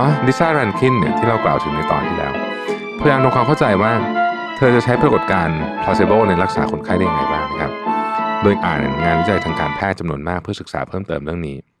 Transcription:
0.00 D2
0.05 D#2 E2 E3 A3 C4 E4 A4 A5
0.09 C4 C5
0.39 E2 E3 A3 C4 E4 A4
0.72 E2 E3 A3 C4 E4 A4 C6
0.93 B1 C2
1.01 C#2 D2 F3 A3 D4 A5
1.05 D3 D4 F4 A4
1.21 E4 E5
1.37 A1 A2 F3 A3 D4 F4 A4 C6
1.53 D4 D5
1.68 D2 D3 F3 A3 D4 F4 A4 A5
1.90 C#2
1.94 D2 D#2
2.02 E2 E3 G#3 B3 E4 G#4 G#5 B5
2.34 B1 B2 E3 G#3 B3 E4 G#4 E5 B5
2.43 C5
2.51 B4
2.67 E2 E3 G#3 B3 E4 G#4 D6
2.88 F#1
2.92 G1
2.96 G#1 B3
3.00 A1 A2 C3 A3 B3 C4 E4 A4 C6
3.17 E4 E5
3.33 E1 E2 C3 A3 B3 C4 E4 A4
3.50 C4 C5
3.65 A1 A2 C3 A3 B3 C4 D4 E4 A4 D5
3.82 E4 E5
3.97 D2 D3 F3 A3 D4 F4 D5 B5
4.14 F4 F5
4.30 A1 A2 D3 F3 A3 D4 F4 F5
4.47 E4 E5
4.62 D2 D3 F3 A3 D4 F4 D5
4.94 E2 D3 E3 A3 B3 D4 E4 A5
5.12 E4 E5
5.26 E2 D3 E3 G#3 B3 D4 E4 G#5
5.44 D4 D5
5.58 B1 B2 D3 G#3 B3 D4 E4 B4
5.76 A3 A4
5.90 A1 A2 C3 E3 A3 C4 E4 A5
6.07 D5
6.22 E1 E2 C3 E3 A3 C4 E4 C5
6.55 A1 A2 C3 E3 A3 C4 E4 A4
6.87 A1 A2 C3 E3 A3 E4 C6
7.05 D4 D5
7.21 E1 E2 C3 E3 A3 E4
7.38 C4 C5
7.52 A1 A2 C3 E3 G#3 A3 E4 G#4
7.86 D2 D3 E3 A3 E4 A4 A5
8.18 A1 A2 D3 E3 A3 E4 B5
8.50 D2 D3 E3 A3 E4 A5
8.66 B5
8.70 B1
8.74 C2 C#2
8.82 D2 D3 F3 B3 F4 B5
8.98 F4 F5
9.14 D2 D3 F3 B3 F4
9.31 E4 E5
9.46 D2 D3 F3 B3 D4 F4 D5

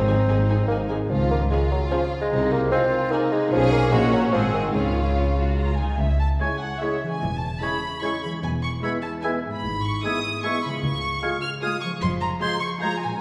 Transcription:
Already playing: G#1 G#2 C4 D#4
0.07 D#3 D#4 G#4 G#5
0.27 G#1 G#2 G#3 D#4 G#4 G#5
0.48 D#4 G#4 G#5
0.68 G#1 G#2 A#3 D#4 G#4 G#5
0.89 G#3 D#4 G#4 G#5
1.09 C#2 C#3 F3 F4
1.31 G#3 A#3
1.50 G#3 C#4 F4 G#4 G#5
1.70 F#3 G#4
1.91 F3 C#4 G#4 G#5
2.11 G#4
2.21 G#3
2.31 C2 C3 D#4
2.51 A#3 C4
2.71 G#3 C4 D#4 F4 G#4 G#5
2.92 D#4
3.11 A#3 D#4 G#4 G#5
3.32 G#3 D#4
3.52 B1 B2 F3 C#4 G#4 G#5
3.72 A#3 C#4 G#4
3.92 A#1 A#2 G#3 C#4 F#4 C#5 F#5
4.12 F#3 C#4 A#4
4.32 G#1 G#2 F3 C4 G#4 F#5
4.54 D#3 C4 F#4
4.74 C#2 C#3 C#4 F4 G#4 F5
4.95 G#3
5.16 C#4
5.37 F4 F#4
5.57 F4 G#4 A#5
5.77 D#4 F4 G#5
5.82 C#3
5.86 G#3
5.91 C#4
5.95 G#4 E5
6.00 C#2
6.20 A5
6.40 G#3 C#4 E4 G#4 C#5 G#5 G#6
6.61 F#5
6.81 G#3 C#4 E4 G#4 C#5 E5 G#6
7.03 E3
7.08 G#3 G#5
7.12 C#4
7.17 G#4
7.22 E1 E2
7.41 A5
7.61 G#3 C#4 E4 G#4 C#5 B5 G#6
8.02 G#3 C#4 E4 G#4 C#5 C#6 G#6
8.23 E3 B5
8.29 G#3
8.33 E4
8.38 G#4
8.43 E1 E2 G#5
8.63 C#6
8.83 G#3 B3 E4 G#4 B4 E5 B5 G#6
9.03 A5
9.23 G#3 B3 E4 G#4 B4 E5 G#5 G#6
9.46 G#2
9.50 G#3 B5
9.55 E4
9.59 G#4
9.65 G#1 G#2
9.84 C#6
10.04 G#3 B3 E4 G#4 B4 E5 D#6 G#6
10.43 G#3 B3 E4 G#4 B4 E5 C#6 G#6
10.64 C#3 B5
10.69 G#3
10.74 F4
10.78 G#4 C#6
10.83 C#2
11.22 G#3 F4 G#4 F5 G#6
11.42 F6
11.62 G#3 F4 G#4 F5 D#6 G#6
11.81 F3 C#6
11.89 G#3
11.93 F4
11.98 G#4 C6
12.02 F1 F2
12.21 A#5
12.41 G#3 F4 G#4 C5 F5 C6 G#6
12.61 C#6
12.81 G#3 F4 G#4 C5 F5 A#5 G#6
13.02 A#2 G#5
13.08 G#3
13.13 C#4
13.17 A#4

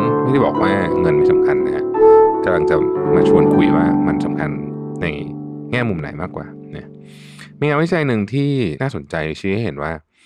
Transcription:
Already playing: D2 A2 A3 B3 E4 F#4 B4 C5 D5 E5 F#5 C6 D6 E6 F#6
0.26 C4
0.54 E4 B4 B5
0.90 F#4
1.24 E4
1.60 C4
1.94 E4 A4 A5
2.34 F#4
2.75 E4
2.95 G1
3.05 D2
3.14 G3 C4
3.25 A3
3.35 B3
3.46 D4
3.53 G5

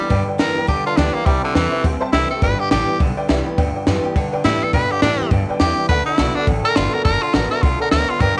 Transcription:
Already playing: G3
0.00 B3
0.09 G2 D3 B4 D5 G5, kick, open hi-hat
0.28 B4 D5 G5
0.38 F#2 G2 D3 E3 G3 B3 G4 A#4 B4 D5 G5, snare, open hi-hat
0.55 B3 G4 B4 D5 G5, muted upright bass stroke
0.67 E2 G2 D3 G4 B4 D5 A5, kick, open hi-hat
0.86 F4 B4 D5 A5
0.97 D2 G2 D3 E3 G3 B3 D4 G4 B4 D5 G5, snare, open hi-hat
1.14 A#3 B3 G4 B4 D5 G5, muted upright bass stroke
1.25 C2 C3 G3 C5 E5 G5, kick, open hi-hat
1.43 D3 C5 E5 A5
1.54 E2 C3 E3 G3 A3 C4 E4 C5 E5 G5, snare, open hi-hat
1.71 C4 E4 C5 E5 G5, muted upright bass stroke
1.83 D2 G2 C3 G3 C5 E5 F#5, kick, open hi-hat
2.00 C5 E5 A5
2.12 C2 C3 E3 G3 A3 C4 E4 E5 G5, snare, open hi-hat
2.30 C4 E4 A4 C5 E5 G5
2.41 G1 G2 D3 B4 D5 G5, kick, open hi-hat
2.58 G4 B4 D5 G5
2.70 A1 G2 D3 E3 G3 B3 G4 B4 D5 G5, snare, open hi-hat
2.87 B3 G4 B4 D5 G5
2.99 B1 G2 D3 B4 D5 G5, kick, open hi-hat
3.17 B4 D5 E5 G5, muted upright bass stroke
3.28 C2 G2 D3 E3 G3 B3 G4 B4 D5 E5 G5, snare, open hi-hat
3.45 B3 G4 B4 D5 G5 B5
3.57 D2 G2 D3 B4 D5 G5, kick, open hi-hat
3.75 B4 D5 G5
3.86 F#2 G2 D3 E3 G3 B3 G4 B4 D5 G5, snare, open hi-hat
4.04 B3 G4 B4 D5 G5, muted upright bass stroke
4.15 G2 D3 B4 D5 G5, kick, open hi-hat
4.32 B4 D5 G5, muted upright bass stroke
4.44 G2 A2 D3 E3 G3 B3 E4 G4 B4 G5, snare, open hi-hat
4.62 B3 G4 A4 B4 D5 G5, muted upright bass stroke
4.73 G2 B2 D3 B4 D5 G5, kick, open hi-hat
4.90 G4 B4 D5 F#5, muted upright bass stroke
5.02 G2 A2 D3 E3 G3 B3 D4 G4 B4 D5 G5, snare, open hi-hat
5.20 B3 G4 B4 D5 G5, muted upright bass stroke
5.31 G2 B2 D3 B4 D5 G5, kick, open hi-hat
5.49 B4 D5 G5, muted upright bass stroke
5.60 E2 G2 C3 E3 G4 B4 G5, snare, open hi-hat
5.77 B4 D5 G5, muted upright bass stroke
5.89 D2 D3 A3 A4 B4 D5 F#5, kick, open hi-hat
6.06 E4 A4 D5 F#5, muted upright bass stroke
6.18 B1 D3 A3 B3 D4 F#4 A4 D5 A5, snare, open hi-hat
6.35 D4 A4 D5 F#5
6.47 A1 A2 D3 A3 A4 D5 F#5, kick, open hi-hat
6.63 A4 A#4 D5 A5
6.75 G1 D3 A3 B3 D4 F4 F#4 A4 D5 A5, snare, open hi-hat
6.93 D4 F#4 A4 A#4 D5 F#5
7.04 F#1 D3 A3 A4 A#4 D5 A5, kick, open hi-hat
7.22 F4 A4 D5 F#5
7.33 A1 D3 A3 B3 D4 F#4 A4 A#4 D5 F#5, snare, open hi-hat
7.51 D4 F#4 A4 A#4 D5 E5
7.62 C2 B2 D3 A3 F4 A4 D5 F#5, kick, open hi-hat
7.80 A4 A#4 D5 F#5
7.91 D2 A2 D3 B3 A4 A#4 D5 E5, snare, open hi-hat
8.09 F4 A4 D5 F#5
8.20 G2 D3 A#4 B4 D5 G5, kick, open hi-hat

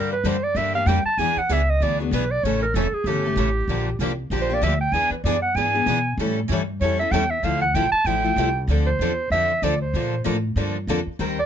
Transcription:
Already playing: G2 D3 G3 A#3 D4 G4 A#4
0.12 B4
0.24 F#2 D3 G3 A#3 D4 G4 C5
0.43 D5
0.55 G2 D3 G3 A#3 D4 G4 E5
0.75 A#3 D4 G4 F5
0.86 F2 D3 G3 A#3 D4 G4 G5
1.05 A5, muted upright bass stroke
1.17 E2 E3 B3 D4 G#4 B4 G#5
1.36 F#5, muted upright bass stroke
1.49 C#2 E3 B3 D4 G#4 B4 E5
1.70 D#5
1.80 D2 E3 B3 D4 G#4 B4 D5
2.00 B3 D4 F#4 G#4
2.11 B1 E3 B3 D4 G#4 B4
2.31 D5
2.43 A1 C#3 E3 A3 C#4 E4 A4 C#5
2.62 A#4
2.74 F1 C#3 E3 A3 C#4 E4 A4
2.92 G#4, muted upright bass stroke
3.04 G1 C#3 E3 A3 C#4 E4 G4
3.08 A4
3.25 A3 C#4 A4
3.36 A1 C#3 E3 A3 C#4 E4 A4
3.68 A#1 D3 F3 A#3 D4 G4
3.99 C2 D3 F3 A#3 D4 G4
4.30 A#1 D3 F3 A#3 D4 G4
4.41 C5
4.50 A#3 D4 G4
4.54 D5
4.62 D2 D3 F3 A#3 D4 G4 E5
4.81 G5
4.92 E2 E3 B3 D4 G#4 B4 G#5
5.10 B4, muted upright bass stroke
5.24 F#2 E3 B3 D4 G#4 B4 D5
5.42 F#5
5.55 G#2 E3 B3 D4 G#4 B4 G#5
5.75 B3 D4 G#4
5.86 B2 E3 B3 D4 G#4 B4
6.17 A2 E3 G3 C#4 E4 A4
6.48 G2 E3 G3
6.52 E3 C#4 E4 A4
6.81 F2 E3 G3 C#4 E4 A4 C#5
6.99 C#4 E4 A4 E5
7.11 E2 E3 G3 C#4 E4 A4 G5
7.30 E5
7.43 D2 D3 F3 A3 E4 A4 F5
7.61 F#5
7.74 A#1 D3 F3 A3 E4 A4 G5
7.92 A5, muted upright bass stroke
8.04 A1 D3 F3 A3 E4 A4 G5
8.24 F3 A3 E4
8.36 C2 D3 F3 A3 E4 A4
8.67 D2 D3 F3 C4 D4
8.72 A4
8.86 C5
8.99 E2 D3 F3 C4 D4 A4
9.30 F2 D3 F3 C4 D4 A4 E5
9.62 D2 D3 F3 C4 D4 A4 D5
9.82 C5
9.94 A#2 D3 F3 A#3 D4 A4
10.25 A2 D3 F3 A#3 D4 A4
10.56 G2 D3 F3 A#3 D4 A4
10.87 F2 D3 F3 A#3 D4 A4
11.06 muted upright bass stroke
11.19 D#2 D#3 G3 C4 G4 A#4
11.39 D5

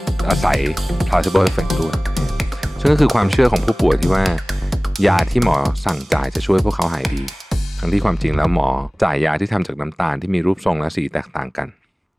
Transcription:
Already playing: G3 G4 C5 F5 A5
0.07 kick, closed hi-hat, tambourine
0.19 G1 F3, closed hi-hat, tambourine, percussion blips
0.30 G1 F3, closed hi-hat, mid tom, ride, tambourine
0.43 D1, closed hi-hat, tambourine
0.53 finger snap, kick, closed hi-hat, tambourine
0.66 D6, closed hi-hat, tambourine, percussion blips
0.77 G1, closed hi-hat, ride, tambourine, percussion blips
0.89 G1 F3, tambourine
1.00 F3, kick, closed hi-hat, tambourine
1.12 G1, closed hi-hat, tambourine
1.24 closed hi-hat, ride, tambourine
1.36 G2 D4 G4 C5, tambourine, percussion blips
1.47 finger snap, kick, closed hi-hat, tambourine
1.59 D1 F3, closed hi-hat, tambourine
1.70 G1 F3 D4 G4 C5, closed hi-hat, mid tom, ride, tambourine, percussion blips
1.82 closed hi-hat, tambourine
1.93 kick, closed hi-hat, percussion blips
2.05 G1, closed hi-hat, percussion blips
2.17 G1, closed hi-hat, mid tom, ride
2.29 D1, closed hi-hat
2.40 finger snap, kick, closed hi-hat
2.52 closed hi-hat, percussion blips
2.63 G1, kick, closed hi-hat, ride, percussion blips
2.75 G1
2.86 kick, closed hi-hat
2.98 G1, closed hi-hat, mid tom, percussion blips
3.10 closed hi-hat, ride, percussion blips
3.22 G2, percussion blips
3.33 finger snap, kick, closed hi-hat
3.45 D1, closed hi-hat
3.56 G1, closed hi-hat, ride
3.68 closed hi-hat, percussion blips
3.79 kick, closed hi-hat
3.91 G1, closed hi-hat, percussion blips
4.03 G1, closed hi-hat, mid tom, ride
4.15 D1, closed hi-hat
4.26 finger snap, kick, closed hi-hat, percussion blips
4.38 closed hi-hat, percussion blips
4.49 G1, closed hi-hat, ride, percussion blips
4.61 G1
4.72 kick, closed hi-hat
4.85 G1, closed hi-hat, percussion blips
4.96 closed hi-hat, ride
5.08 G2, percussion blips
5.19 finger snap, kick, closed hi-hat
5.31 D1, closed hi-hat
5.42 G1, closed hi-hat, mid tom, ride, percussion blips
5.54 closed hi-hat
5.65 kick, closed hi-hat
5.78 closed hi-hat
5.89 closed hi-hat, ride
6.01 closed hi-hat
6.12 finger snap, kick, closed hi-hat
6.24 closed hi-hat
6.35 kick, closed hi-hat, ride
6.58 kick, closed hi-hat
6.71 closed hi-hat
6.82 closed hi-hat, ride
6.94 closed hi-hat
7.05 finger snap, kick, closed hi-hat
7.17 closed hi-hat
7.28 closed hi-hat, ride
7.40 closed hi-hat
7.51 G1, kick, crash
8.21 mid tom
8.33 floor tom
8.45 kick

